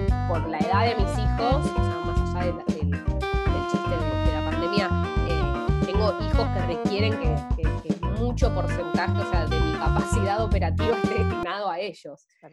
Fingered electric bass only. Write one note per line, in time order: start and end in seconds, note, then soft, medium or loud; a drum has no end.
0.08 0.40 G1 loud
0.61 muted fingered electric bass stroke soft
0.73 0.84 G2 medium
0.99 1.10 G1 medium
1.14 1.34 B1 medium
1.52 1.62 D2 medium
1.77 1.88 G2 loud
2.04 2.14 F#1 medium
2.17 2.48 F1 loud
2.69 muted fingered electric bass stroke soft
2.82 2.93 F2 medium
3.08 3.18 C2 medium
3.34 muted fingered electric bass stroke soft
3.47 3.57 F1 medium
3.86 3.97 G1 medium
3.99 4.10 G1 medium
4.12 4.26 F#1 medium
4.26 4.57 F1 loud
4.78 muted fingered electric bass stroke soft
4.91 5.01 F2 medium
5.16 5.27 G1 medium
5.29 5.50 C2 medium
5.69 5.79 D2 medium
5.94 6.05 F2 loud
6.20 6.31 G#1 medium
6.34 6.65 G1 loud
6.85 muted fingered electric bass stroke soft
6.99 7.10 G2 medium
7.24 7.35 D2 medium
7.50 muted fingered electric bass stroke soft
7.63 7.74 G1 medium
8.03 8.14 B1 medium
8.16 8.27 A1 loud
8.29 8.40 G#1 medium
8.42 8.74 G1 loud
8.95 muted fingered electric bass stroke soft
9.08 9.18 G2 loud
9.34 9.44 G1 medium
9.47 9.68 B1 medium
9.86 9.97 D2 medium
10.12 10.23 G2 medium
10.38 10.49 F#1 medium
10.51 10.83 F1 loud
11.05 muted fingered electric bass stroke soft
11.18 11.28 F2 medium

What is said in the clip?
por la edad de mis hijos, o sea, más allá del, chiste de, la pandemia, eh, tengo hijos que requieren que, mucho porcentaje, o sea, de mi capacidad operativa esté destinado a ellos.